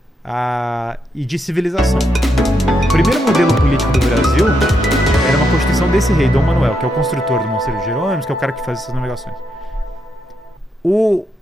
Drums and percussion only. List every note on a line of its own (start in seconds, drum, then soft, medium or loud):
2.01 open hi-hat loud
2.15 cross-stick medium
2.15 closed hi-hat medium
2.15 claves medium
2.23 snare loud
2.38 closed hi-hat soft
2.45 open hi-hat loud
2.60 closed hi-hat medium
2.83 claves medium
2.90 open hi-hat loud
3.05 closed hi-hat medium
3.13 cross-stick soft
3.13 snare loud
3.27 closed hi-hat soft
3.35 open hi-hat loud
3.49 closed hi-hat medium
3.57 kick loud
3.80 open hi-hat loud
3.94 kick loud
3.94 cross-stick medium
3.94 closed hi-hat medium
3.94 claves medium
4.02 snare loud
4.17 closed hi-hat soft
4.24 open hi-hat loud
4.39 closed hi-hat medium
4.61 cross-stick medium
4.61 snare medium
4.69 kick loud
4.69 open hi-hat loud
4.84 closed hi-hat medium
4.92 snare loud
5.06 kick medium
5.06 closed hi-hat medium
5.14 kick loud
5.14 crash medium